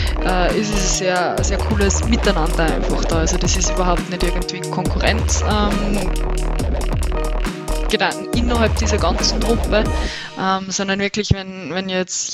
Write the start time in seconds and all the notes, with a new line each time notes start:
Already playing: D#1 D#3 D#4 F#4 D5
0.07 closed hi-hat
0.19 D#4 A#4 D#5
0.29 closed hi-hat
0.51 snare, clap, closed hi-hat
0.72 D#1 D#4 A#4 D#5, closed hi-hat
0.76 closed hi-hat
0.80 closed hi-hat
0.94 closed hi-hat
1.16 open hi-hat
1.38 D#1, kick, closed hi-hat
1.59 D#2, closed hi-hat
1.71 kick, snare
1.81 closed hi-hat
2.03 A#1, kick, open hi-hat
2.14 A#1
2.25 F1 D#4 A#4 D#5, snare, clap, closed hi-hat
2.46 closed hi-hat
2.50 closed hi-hat
2.53 closed hi-hat
2.68 D#1, closed hi-hat
2.90 open hi-hat
3.12 D#1 A#4, kick, closed hi-hat
3.33 D#1, closed hi-hat
3.45 kick
3.55 closed hi-hat
3.66 D#4 A#4 D#5
3.77 closed hi-hat
3.98 snare, clap, closed hi-hat
4.20 D#1 D#4 A#4 D#5, closed hi-hat
4.24 closed hi-hat
4.27 closed hi-hat
4.42 closed hi-hat
4.64 open hi-hat
4.85 D#1, kick, closed hi-hat
5.07 D#2, closed hi-hat
5.19 kick, snare
5.29 closed hi-hat
5.40 D#4 A#4 D#5
5.51 A#1, kick, closed hi-hat
5.62 D#1
5.72 D#4 A#4 D#5, snare, clap, closed hi-hat
5.94 closed hi-hat
5.98 closed hi-hat
6.01 closed hi-hat
6.06 D#1
6.16 closed hi-hat
6.27 D#1
6.38 open hi-hat
6.59 D#1 D#5, kick, closed hi-hat
6.81 D#1, closed hi-hat
6.93 kick
7.03 closed hi-hat
7.14 D#4 A#4 D#5
7.24 closed hi-hat
7.46 snare, clap, closed hi-hat
7.68 D#1 D#4 A#4 D#5, closed hi-hat
7.72 closed hi-hat
7.75 closed hi-hat
7.90 closed hi-hat
8.11 open hi-hat
8.33 D#1, kick, closed hi-hat
8.55 D#2, closed hi-hat
8.66 kick, snare
8.77 closed hi-hat
8.88 D#4 A#4 D#5
8.98 A#1, kick, open hi-hat
9.10 F#1
9.20 D#4 A#4 D#5, snare, clap, closed hi-hat
9.42 D#4 A#4 D#5, closed hi-hat
9.46 closed hi-hat
9.49 closed hi-hat
9.53 kick, snare
9.64 closed hi-hat
9.85 D#1 D#4 A#4 D#5, kick, crash